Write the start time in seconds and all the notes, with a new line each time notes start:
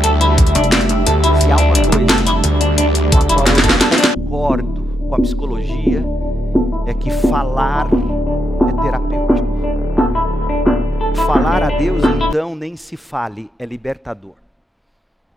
Already playing: D4 G4 E5
0.04 D2 A4, closed hi-hat
0.21 E4, closed hi-hat
0.38 kick, closed hi-hat
0.47 closed hi-hat
0.55 F1 D4, closed hi-hat
0.64 closed hi-hat
0.72 D4, snare, closed hi-hat
0.81 closed hi-hat
0.89 closed hi-hat
1.06 D2 A4, closed hi-hat
1.24 E4, closed hi-hat
1.41 D2 D5, closed hi-hat
1.58 D4, closed hi-hat
1.75 D4, closed hi-hat
1.84 closed hi-hat
1.92 F1, closed hi-hat
2.09 A4, snare, closed hi-hat
2.18 closed hi-hat
2.27 E4, closed hi-hat
2.44 D2, closed hi-hat
2.61 D4, closed hi-hat
2.78 D2 D4, closed hi-hat
2.95 closed hi-hat
3.12 A4, kick, closed hi-hat
3.21 closed hi-hat
3.29 E1 E4, closed hi-hat
3.38 closed hi-hat
3.46 snare, closed hi-hat
3.55 snare, closed hi-hat
3.64 A4, kick, closed hi-hat
3.69 snare
3.81 A4, snare, closed hi-hat
3.92 snare
3.98 D4, closed hi-hat
4.04 snare
4.15 D1 D4 A4 E5
4.49 A4, snare
4.67 E4
5.01 D4
5.18 D4, snare
5.52 A4
5.69 E4
5.86 snare
6.04 D4
6.21 D4
6.55 A4, snare
6.72 E4
6.89 G5
7.07 D4
7.24 D4, snare
7.58 A4
7.75 E4
7.92 snare
8.09 D4
8.27 D4
8.61 A4, snare
8.78 E4
9.12 D4
9.29 D4, snare
9.64 D1 D4 E5
9.98 A4, snare
10.15 E4
10.49 D4
10.66 D4, snare
11.01 A4
11.18 E4
11.35 snare
11.52 D4
11.69 D4
12.04 A4, snare
12.21 E4